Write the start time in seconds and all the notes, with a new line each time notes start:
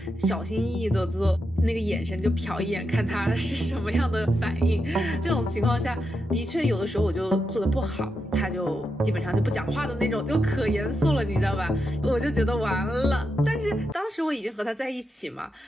Already playing: E2
0.23 G3
0.57 A#2
0.91 A#2
1.25 E2
1.58 E2
1.92 A#2
2.26 E2
2.59 G3
2.93 A#2
3.27 A#2
3.60 E2
3.94 E2
4.28 A#2
4.62 E2
4.95 G3
5.29 A#2
5.63 A#2
5.97 E2
6.30 E2
6.64 A#2
6.98 E2
7.31 G3
7.65 D2
7.99 A2
8.33 D2
8.66 D3
9.00 A2
9.34 A2
9.67 D2
10.01 D2
10.35 A2
10.68 D2
11.02 D3
11.36 A2
11.69 A2
12.03 D2
12.37 D2
12.71 A2
13.04 D2
13.38 D3
13.72 A2